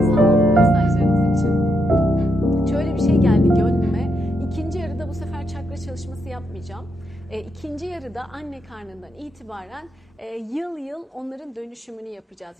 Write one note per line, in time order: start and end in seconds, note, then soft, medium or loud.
0.00 0.62 D1 soft
0.00 0.61 D2 soft
0.00 0.14 F3 soft
0.00 0.15 A3 soft
0.00 0.15 D4 soft
0.00 0.18 C5 medium
0.17 0.55 F3 soft
0.17 0.55 A3 soft
0.17 0.55 D4 soft
0.17 0.58 D5 medium
0.56 0.98 A#0 soft
0.56 0.99 A#1 soft
0.56 1.89 F5 medium
1.00 1.40 G3 soft
1.00 1.40 A#3 soft
1.00 1.40 D4 soft
1.44 1.86 G3 soft
1.44 1.86 A#3 soft
1.44 1.87 D4 soft
1.90 2.40 C1 soft
1.90 2.40 C2 soft
1.90 3.52 E5 soft
2.42 2.94 G3 soft
2.42 2.94 A#3 soft
2.42 2.95 C#4 soft
2.98 3.48 G3 soft
2.98 3.48 A#3 soft
2.98 3.48 C#4 soft
3.05 7.76 F1 soft
3.13 7.84 C2 soft
3.21 7.92 F3 soft
3.28 7.99 A3 soft
3.36 8.07 C4 soft
3.44 8.15 F4 soft
3.50 8.21 F5 soft